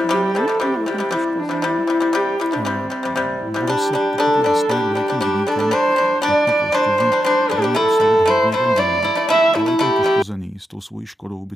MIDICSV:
0, 0, Header, 1, 3, 480
1, 0, Start_track
1, 0, Tempo, 510638
1, 1537, Time_signature, 4, 2, 24, 8
1, 9611, End_track
2, 0, Start_track
2, 0, Title_t, "Horsehead fiddle"
2, 0, Program_c, 0, 110
2, 0, Note_on_c, 0, 64, 93
2, 133, Note_on_c, 0, 67, 88
2, 147, Note_off_c, 0, 64, 0
2, 367, Note_on_c, 0, 69, 82
2, 381, Note_off_c, 0, 67, 0
2, 592, Note_off_c, 0, 69, 0
2, 596, Note_on_c, 0, 67, 76
2, 725, Note_on_c, 0, 64, 71
2, 739, Note_off_c, 0, 67, 0
2, 847, Note_on_c, 0, 67, 76
2, 861, Note_off_c, 0, 64, 0
2, 1075, Note_on_c, 0, 64, 76
2, 1089, Note_off_c, 0, 67, 0
2, 1314, Note_on_c, 0, 62, 72
2, 1329, Note_off_c, 0, 64, 0
2, 1552, Note_on_c, 0, 64, 88
2, 1566, Note_off_c, 0, 62, 0
2, 2028, Note_on_c, 0, 67, 82
2, 2042, Note_off_c, 0, 64, 0
2, 2262, Note_on_c, 0, 64, 73
2, 2277, Note_off_c, 0, 67, 0
2, 2380, Note_on_c, 0, 62, 71
2, 2394, Note_off_c, 0, 64, 0
2, 2492, Note_off_c, 0, 62, 0
2, 2497, Note_on_c, 0, 60, 63
2, 3180, Note_off_c, 0, 60, 0
2, 3224, Note_on_c, 0, 64, 70
2, 3466, Note_on_c, 0, 67, 90
2, 3480, Note_off_c, 0, 64, 0
2, 3943, Note_on_c, 0, 69, 91
2, 3957, Note_off_c, 0, 67, 0
2, 4430, Note_on_c, 0, 67, 88
2, 4444, Note_off_c, 0, 69, 0
2, 4897, Note_off_c, 0, 67, 0
2, 4902, Note_on_c, 0, 67, 80
2, 5145, Note_on_c, 0, 69, 82
2, 5159, Note_off_c, 0, 67, 0
2, 5391, Note_on_c, 0, 72, 98
2, 5405, Note_off_c, 0, 69, 0
2, 5857, Note_off_c, 0, 72, 0
2, 5863, Note_on_c, 0, 74, 99
2, 6337, Note_on_c, 0, 72, 95
2, 6351, Note_off_c, 0, 74, 0
2, 6814, Note_off_c, 0, 72, 0
2, 6820, Note_on_c, 0, 72, 90
2, 7060, Note_on_c, 0, 67, 90
2, 7074, Note_off_c, 0, 72, 0
2, 7297, Note_on_c, 0, 69, 107
2, 7311, Note_off_c, 0, 67, 0
2, 7800, Note_on_c, 0, 72, 102
2, 7814, Note_off_c, 0, 69, 0
2, 8029, Note_off_c, 0, 72, 0
2, 8033, Note_on_c, 0, 72, 103
2, 8266, Note_on_c, 0, 74, 105
2, 8280, Note_off_c, 0, 72, 0
2, 8742, Note_off_c, 0, 74, 0
2, 8746, Note_on_c, 0, 76, 105
2, 8986, Note_on_c, 0, 64, 90
2, 9000, Note_off_c, 0, 76, 0
2, 9223, Note_on_c, 0, 67, 110
2, 9237, Note_off_c, 0, 64, 0
2, 9611, Note_off_c, 0, 67, 0
2, 9611, End_track
3, 0, Start_track
3, 0, Title_t, "Pipa"
3, 0, Program_c, 1, 105
3, 85, Note_on_c, 1, 48, 90
3, 99, Note_on_c, 1, 55, 107
3, 282, Note_off_c, 1, 48, 0
3, 290, Note_off_c, 1, 55, 0
3, 328, Note_on_c, 1, 48, 64
3, 340, Note_on_c, 1, 55, 73
3, 428, Note_off_c, 1, 48, 0
3, 434, Note_off_c, 1, 55, 0
3, 448, Note_on_c, 1, 48, 57
3, 463, Note_on_c, 1, 55, 65
3, 548, Note_off_c, 1, 48, 0
3, 556, Note_off_c, 1, 55, 0
3, 561, Note_on_c, 1, 48, 81
3, 577, Note_on_c, 1, 55, 88
3, 761, Note_off_c, 1, 48, 0
3, 769, Note_off_c, 1, 55, 0
3, 811, Note_on_c, 1, 48, 61
3, 825, Note_on_c, 1, 55, 67
3, 910, Note_off_c, 1, 48, 0
3, 917, Note_off_c, 1, 55, 0
3, 925, Note_on_c, 1, 48, 59
3, 940, Note_on_c, 1, 55, 68
3, 1027, Note_off_c, 1, 48, 0
3, 1034, Note_off_c, 1, 55, 0
3, 1040, Note_on_c, 1, 48, 77
3, 1056, Note_on_c, 1, 55, 90
3, 1336, Note_off_c, 1, 48, 0
3, 1344, Note_off_c, 1, 55, 0
3, 1400, Note_on_c, 1, 48, 60
3, 1417, Note_on_c, 1, 55, 68
3, 1504, Note_off_c, 1, 48, 0
3, 1513, Note_off_c, 1, 55, 0
3, 1524, Note_on_c, 1, 48, 79
3, 1540, Note_on_c, 1, 55, 92
3, 1723, Note_off_c, 1, 48, 0
3, 1731, Note_off_c, 1, 55, 0
3, 1761, Note_on_c, 1, 48, 66
3, 1784, Note_on_c, 1, 55, 72
3, 1865, Note_off_c, 1, 48, 0
3, 1877, Note_off_c, 1, 55, 0
3, 1884, Note_on_c, 1, 48, 64
3, 1896, Note_on_c, 1, 55, 72
3, 1986, Note_off_c, 1, 48, 0
3, 1993, Note_off_c, 1, 55, 0
3, 2001, Note_on_c, 1, 48, 82
3, 2019, Note_on_c, 1, 55, 95
3, 2201, Note_off_c, 1, 48, 0
3, 2210, Note_off_c, 1, 55, 0
3, 2253, Note_on_c, 1, 48, 63
3, 2267, Note_on_c, 1, 55, 71
3, 2351, Note_off_c, 1, 48, 0
3, 2358, Note_off_c, 1, 55, 0
3, 2368, Note_on_c, 1, 48, 57
3, 2380, Note_on_c, 1, 55, 64
3, 2469, Note_off_c, 1, 48, 0
3, 2474, Note_off_c, 1, 55, 0
3, 2490, Note_on_c, 1, 48, 71
3, 2504, Note_on_c, 1, 55, 85
3, 2686, Note_off_c, 1, 48, 0
3, 2693, Note_off_c, 1, 55, 0
3, 2726, Note_on_c, 1, 48, 54
3, 2739, Note_on_c, 1, 55, 65
3, 2828, Note_off_c, 1, 48, 0
3, 2834, Note_off_c, 1, 55, 0
3, 2848, Note_on_c, 1, 48, 59
3, 2869, Note_on_c, 1, 55, 67
3, 2948, Note_off_c, 1, 48, 0
3, 2959, Note_off_c, 1, 55, 0
3, 2967, Note_on_c, 1, 48, 81
3, 2981, Note_on_c, 1, 55, 85
3, 3260, Note_off_c, 1, 48, 0
3, 3267, Note_off_c, 1, 55, 0
3, 3330, Note_on_c, 1, 48, 70
3, 3347, Note_on_c, 1, 55, 78
3, 3429, Note_off_c, 1, 48, 0
3, 3438, Note_off_c, 1, 55, 0
3, 3454, Note_on_c, 1, 55, 88
3, 3473, Note_on_c, 1, 62, 95
3, 3648, Note_off_c, 1, 55, 0
3, 3657, Note_off_c, 1, 62, 0
3, 3696, Note_on_c, 1, 55, 65
3, 3712, Note_on_c, 1, 62, 74
3, 3889, Note_off_c, 1, 55, 0
3, 3896, Note_off_c, 1, 62, 0
3, 3930, Note_on_c, 1, 55, 91
3, 3945, Note_on_c, 1, 62, 101
3, 4126, Note_off_c, 1, 55, 0
3, 4133, Note_off_c, 1, 62, 0
3, 4175, Note_on_c, 1, 55, 66
3, 4191, Note_on_c, 1, 62, 78
3, 4368, Note_off_c, 1, 55, 0
3, 4376, Note_off_c, 1, 62, 0
3, 4412, Note_on_c, 1, 55, 89
3, 4429, Note_on_c, 1, 62, 88
3, 4607, Note_off_c, 1, 55, 0
3, 4615, Note_off_c, 1, 62, 0
3, 4655, Note_on_c, 1, 55, 64
3, 4669, Note_on_c, 1, 62, 64
3, 4752, Note_off_c, 1, 55, 0
3, 4759, Note_off_c, 1, 62, 0
3, 4776, Note_on_c, 1, 55, 65
3, 4791, Note_on_c, 1, 62, 71
3, 4872, Note_off_c, 1, 55, 0
3, 4880, Note_off_c, 1, 62, 0
3, 4894, Note_on_c, 1, 55, 82
3, 4906, Note_on_c, 1, 62, 98
3, 5087, Note_off_c, 1, 55, 0
3, 5093, Note_off_c, 1, 62, 0
3, 5138, Note_on_c, 1, 55, 65
3, 5150, Note_on_c, 1, 62, 72
3, 5233, Note_off_c, 1, 55, 0
3, 5239, Note_off_c, 1, 62, 0
3, 5253, Note_on_c, 1, 55, 66
3, 5265, Note_on_c, 1, 62, 76
3, 5351, Note_off_c, 1, 55, 0
3, 5357, Note_off_c, 1, 62, 0
3, 5369, Note_on_c, 1, 55, 86
3, 5384, Note_on_c, 1, 62, 95
3, 5565, Note_off_c, 1, 55, 0
3, 5572, Note_off_c, 1, 62, 0
3, 5603, Note_on_c, 1, 55, 68
3, 5622, Note_on_c, 1, 62, 74
3, 5802, Note_off_c, 1, 55, 0
3, 5811, Note_off_c, 1, 62, 0
3, 5844, Note_on_c, 1, 55, 97
3, 5857, Note_on_c, 1, 62, 108
3, 6042, Note_off_c, 1, 55, 0
3, 6049, Note_off_c, 1, 62, 0
3, 6084, Note_on_c, 1, 55, 70
3, 6096, Note_on_c, 1, 62, 77
3, 6282, Note_off_c, 1, 55, 0
3, 6288, Note_off_c, 1, 62, 0
3, 6319, Note_on_c, 1, 55, 83
3, 6340, Note_on_c, 1, 62, 89
3, 6520, Note_off_c, 1, 55, 0
3, 6530, Note_off_c, 1, 62, 0
3, 6561, Note_on_c, 1, 55, 65
3, 6581, Note_on_c, 1, 62, 75
3, 6665, Note_off_c, 1, 55, 0
3, 6674, Note_off_c, 1, 62, 0
3, 6690, Note_on_c, 1, 55, 64
3, 6701, Note_on_c, 1, 62, 71
3, 6789, Note_off_c, 1, 55, 0
3, 6795, Note_off_c, 1, 62, 0
3, 6810, Note_on_c, 1, 55, 90
3, 6827, Note_on_c, 1, 62, 103
3, 7005, Note_off_c, 1, 55, 0
3, 7014, Note_off_c, 1, 62, 0
3, 7045, Note_on_c, 1, 55, 69
3, 7062, Note_on_c, 1, 62, 78
3, 7147, Note_off_c, 1, 55, 0
3, 7155, Note_off_c, 1, 62, 0
3, 7163, Note_on_c, 1, 55, 68
3, 7180, Note_on_c, 1, 62, 81
3, 7266, Note_off_c, 1, 55, 0
3, 7275, Note_off_c, 1, 62, 0
3, 7281, Note_on_c, 1, 57, 84
3, 7294, Note_on_c, 1, 64, 99
3, 7481, Note_off_c, 1, 57, 0
3, 7487, Note_off_c, 1, 64, 0
3, 7518, Note_on_c, 1, 57, 68
3, 7529, Note_on_c, 1, 64, 73
3, 7719, Note_off_c, 1, 57, 0
3, 7725, Note_off_c, 1, 64, 0
3, 7760, Note_on_c, 1, 57, 94
3, 7778, Note_on_c, 1, 64, 102
3, 7960, Note_off_c, 1, 57, 0
3, 7970, Note_off_c, 1, 64, 0
3, 8011, Note_on_c, 1, 57, 69
3, 8026, Note_on_c, 1, 64, 76
3, 8206, Note_off_c, 1, 57, 0
3, 8213, Note_off_c, 1, 64, 0
3, 8236, Note_on_c, 1, 57, 79
3, 8248, Note_on_c, 1, 64, 95
3, 8438, Note_off_c, 1, 57, 0
3, 8445, Note_off_c, 1, 64, 0
3, 8484, Note_on_c, 1, 57, 64
3, 8501, Note_on_c, 1, 64, 74
3, 8586, Note_off_c, 1, 57, 0
3, 8595, Note_off_c, 1, 64, 0
3, 8605, Note_on_c, 1, 57, 70
3, 8620, Note_on_c, 1, 64, 73
3, 8707, Note_off_c, 1, 57, 0
3, 8715, Note_off_c, 1, 64, 0
3, 8729, Note_on_c, 1, 57, 96
3, 8743, Note_on_c, 1, 64, 96
3, 8925, Note_off_c, 1, 57, 0
3, 8932, Note_off_c, 1, 64, 0
3, 8963, Note_on_c, 1, 57, 68
3, 8978, Note_on_c, 1, 64, 74
3, 9066, Note_off_c, 1, 57, 0
3, 9074, Note_off_c, 1, 64, 0
3, 9082, Note_on_c, 1, 57, 71
3, 9097, Note_on_c, 1, 64, 72
3, 9186, Note_off_c, 1, 57, 0
3, 9193, Note_off_c, 1, 64, 0
3, 9202, Note_on_c, 1, 57, 96
3, 9217, Note_on_c, 1, 64, 98
3, 9402, Note_off_c, 1, 57, 0
3, 9410, Note_off_c, 1, 64, 0
3, 9440, Note_on_c, 1, 57, 64
3, 9453, Note_on_c, 1, 64, 77
3, 9611, Note_off_c, 1, 57, 0
3, 9611, Note_off_c, 1, 64, 0
3, 9611, End_track
0, 0, End_of_file